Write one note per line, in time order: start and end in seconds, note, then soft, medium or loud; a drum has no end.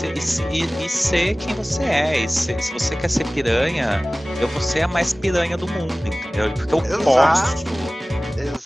0.00 0.80 E2 medium
0.00 8.57 A3 medium
0.00 8.57 F#4 medium
0.00 4.53 B4 medium
0.00 4.56 C#5 medium
0.06 0.10 F#3 medium
0.06 closed hi-hat soft
0.16 0.21 B2 medium
0.16 closed hi-hat medium
0.16 closed hi-hat soft
0.28 snare medium
0.28 closed hi-hat soft
0.38 0.46 D3 medium
0.38 0.51 D4 medium
0.38 0.51 F#4 medium
0.38 0.51 A4 medium
0.38 0.51 C#5 medium
0.38 kick medium
0.38 closed hi-hat medium
0.51 closed hi-hat soft
0.60 snare medium
0.60 clap loud
0.60 closed hi-hat medium
0.60 closed hi-hat soft
0.66 snare medium
0.66 closed hi-hat medium
0.72 0.83 D4 medium
0.72 0.83 F#4 medium
0.72 0.83 A4 medium
0.72 0.83 C#5 medium
0.72 snare medium
0.72 closed hi-hat medium
0.72 closed hi-hat soft
0.77 snare medium
0.77 closed hi-hat medium
0.82 0.93 B3 loud
0.82 closed hi-hat medium
0.94 0.98 F#3 medium
0.94 snare soft
0.94 closed hi-hat soft
1.04 1.68 B1 loud
1.04 1.09 B2 medium
1.04 1.24 D4 medium
1.04 1.24 F#4 medium
1.04 1.24 A4 medium
1.04 1.24 C#5 medium
1.04 kick loud
1.04 closed hi-hat medium
1.04 closed hi-hat soft
1.16 1.20 D3 loud
1.16 snare soft
1.16 closed hi-hat soft
1.26 kick medium
1.26 closed hi-hat medium
1.38 1.49 D4 medium
1.38 1.49 F#4 medium
1.38 1.49 A4 medium
1.38 1.49 C#5 medium
1.38 snare soft
1.38 closed hi-hat soft
1.48 snare loud
1.48 clap medium
1.48 closed hi-hat medium
1.50 closed hi-hat soft
1.61 closed hi-hat soft
1.70 2.56 E2 medium
1.70 1.84 D4 medium
1.70 1.84 F#4 medium
1.70 1.83 A4 medium
1.70 1.83 C#5 medium
1.70 kick medium
1.70 closed hi-hat medium
1.83 1.87 F#3 medium
1.83 closed hi-hat soft
1.92 1.97 B2 medium
1.92 closed hi-hat medium
1.92 closed hi-hat soft
2.05 snare soft
2.05 closed hi-hat soft
2.14 2.23 D3 medium
2.14 2.27 D4 medium
2.14 2.27 F#4 medium
2.14 2.27 A4 medium
2.14 2.27 C#5 medium
2.14 closed hi-hat medium
2.27 closed hi-hat soft
2.37 snare loud
2.37 clap loud
2.37 closed hi-hat medium
2.37 closed hi-hat soft
2.49 2.60 D4 medium
2.49 2.60 F#4 medium
2.49 2.60 A4 medium
2.49 2.60 C#5 medium
2.49 kick medium
2.49 closed hi-hat soft
2.58 2.69 B3 loud
2.58 closed hi-hat medium
2.70 2.75 F#3 medium
2.70 closed hi-hat soft
2.80 3.44 B1 loud
2.80 2.86 B2 medium
2.80 3.00 D4 medium
2.80 3.00 F#4 medium
2.80 3.00 A4 medium
2.80 3.00 C#5 loud
2.80 kick loud
2.80 closed hi-hat medium
2.80 closed hi-hat soft
2.92 2.97 D3 medium
2.92 closed hi-hat soft
3.03 kick medium
3.03 closed hi-hat medium
3.15 3.26 D4 medium
3.15 3.26 F#4 medium
3.15 3.26 A4 medium
3.15 3.26 C#5 medium
3.15 snare medium
3.15 closed hi-hat soft
3.25 snare loud
3.25 clap loud
3.25 closed hi-hat medium
3.25 closed hi-hat soft
3.37 closed hi-hat soft
3.47 3.68 E2 medium
3.47 3.60 D4 medium
3.47 3.60 F#4 medium
3.47 3.60 A4 medium
3.47 3.60 C#5 medium
3.47 kick medium
3.47 closed hi-hat medium
3.59 3.63 F#3 medium
3.59 closed hi-hat soft
3.69 4.55 D2 medium
3.69 3.74 B2 medium
3.69 closed hi-hat medium
3.69 closed hi-hat soft
3.69 reverse cymbal medium
3.81 snare medium
3.81 closed hi-hat soft
3.90 3.99 F#3 medium
3.90 kick medium
3.90 closed hi-hat medium
4.03 4.14 D4 medium
4.03 4.14 F#4 medium
4.03 4.14 A4 medium
4.03 4.14 E5 loud
4.03 closed hi-hat soft
4.13 snare loud
4.13 clap loud
4.13 closed hi-hat soft
4.13 open hi-hat medium
4.25 4.32 F#3 medium
4.25 4.34 D4 medium
4.25 4.34 F#4 medium
4.25 4.34 A4 medium
4.25 4.34 C#5 medium
4.25 closed hi-hat soft
4.35 4.47 D3 medium
4.35 4.48 D4 medium
4.35 4.48 F#4 medium
4.35 4.48 A4 medium
4.35 4.48 C#5 loud
4.35 closed hi-hat medium
4.47 4.56 B2 medium
4.47 snare soft
4.47 closed hi-hat soft
4.57 5.21 B1 loud
4.57 4.62 B2 medium
4.57 4.77 D4 medium
4.57 4.77 F#4 medium
4.57 8.57 A4 medium
4.57 4.77 A4 medium
4.57 4.77 C#5 loud
4.57 8.57 D5 medium
4.57 kick loud
4.57 closed hi-hat medium
4.57 closed hi-hat soft
4.69 4.73 D3 loud
4.69 snare soft
4.69 closed hi-hat soft
4.79 kick medium
4.79 closed hi-hat medium
4.91 5.02 D4 medium
4.91 5.02 F#4 medium
4.91 5.02 A4 medium
4.91 5.02 C#5 medium
4.91 snare soft
4.91 closed hi-hat soft
5.01 snare loud
5.01 clap loud
5.01 closed hi-hat medium
5.01 closed hi-hat soft
5.14 closed hi-hat soft
5.23 6.09 E2 medium
5.23 5.36 D4 medium
5.23 5.37 F#4 medium
5.23 5.37 A4 medium
5.23 5.37 C#5 medium
5.23 kick medium
5.23 closed hi-hat medium
5.36 5.40 F#3 medium
5.36 closed hi-hat soft
5.45 5.50 B2 medium
5.45 closed hi-hat medium
5.45 closed hi-hat soft
5.58 snare soft
5.58 closed hi-hat soft
5.67 5.76 D3 medium
5.67 5.81 D4 medium
5.67 5.81 F#4 medium
5.67 5.81 A4 medium
5.67 5.81 C#5 medium
5.67 closed hi-hat medium
5.80 closed hi-hat soft
5.89 snare loud
5.89 clap loud
5.89 closed hi-hat medium
5.89 closed hi-hat soft
6.02 6.13 D4 medium
6.02 6.13 F#4 medium
6.02 6.13 A4 medium
6.02 6.13 C#5 medium
6.02 kick medium
6.02 closed hi-hat soft
6.12 6.23 B3 medium
6.12 closed hi-hat medium
6.24 6.28 F#3 medium
6.24 closed hi-hat soft
6.33 6.97 B1 loud
6.33 6.39 B2 medium
6.33 6.53 D4 medium
6.33 6.53 F#4 medium
6.33 6.53 A4 medium
6.33 6.53 C#5 medium
6.33 kick loud
6.33 closed hi-hat medium
6.33 closed hi-hat soft
6.46 6.50 D3 loud
6.46 closed hi-hat soft
6.56 kick loud
6.56 closed hi-hat medium
6.68 6.79 D4 medium
6.68 6.79 F#4 medium
6.68 6.79 A4 medium
6.68 6.79 C#5 medium
6.68 snare soft
6.68 closed hi-hat soft
6.78 kick medium
6.78 clap loud
6.78 closed hi-hat medium
6.78 closed hi-hat soft
6.90 snare soft
6.90 closed hi-hat soft
7.00 7.85 E2 medium
7.00 7.13 D4 medium
7.00 7.13 F#4 medium
7.00 7.13 A4 medium
7.00 7.13 C#5 medium
7.00 snare loud
7.00 closed hi-hat medium
7.12 7.16 F#3 medium
7.12 closed hi-hat soft
7.22 7.27 B2 medium
7.22 closed hi-hat medium
7.22 closed hi-hat soft
7.34 snare medium
7.34 closed hi-hat soft
7.44 7.52 D3 medium
7.44 7.57 D4 medium
7.44 7.57 F#4 medium
7.44 7.57 A4 medium
7.44 7.57 C#5 medium
7.44 kick medium
7.44 closed hi-hat medium
7.57 closed hi-hat soft
7.66 snare medium
7.66 clap loud
7.66 closed hi-hat medium
7.66 closed hi-hat soft
7.72 snare medium
7.72 closed hi-hat medium
7.78 7.89 D4 medium
7.78 7.89 F#4 medium
7.78 7.89 A4 medium
7.78 7.89 C#5 medium
7.78 snare medium
7.78 closed hi-hat medium
7.78 closed hi-hat soft
7.83 snare medium
7.83 closed hi-hat medium
7.88 7.99 B3 loud
7.88 closed hi-hat medium
8.00 8.04 F#3 medium
8.00 snare soft
8.00 closed hi-hat soft
8.10 8.57 B1 loud
8.10 8.15 B2 medium
8.10 8.29 D4 medium
8.10 8.30 F#4 medium
8.10 8.29 A4 medium
8.10 8.30 C#5 loud
8.10 kick loud
8.10 closed hi-hat medium
8.10 closed hi-hat soft
8.22 8.26 D3 loud
8.22 snare soft
8.22 closed hi-hat soft
8.32 kick medium
8.32 closed hi-hat medium
8.45 8.55 D4 medium
8.45 8.55 F#4 medium
8.45 8.55 A4 medium
8.45 8.55 C#5 medium
8.45 snare soft
8.45 closed hi-hat soft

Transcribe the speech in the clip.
E, ser, e, e ser quem você é. E se você quer ser piranha, eu vou ser a mais piranha do mundo, entendeu? Porque eu Exato. gosto. Exato.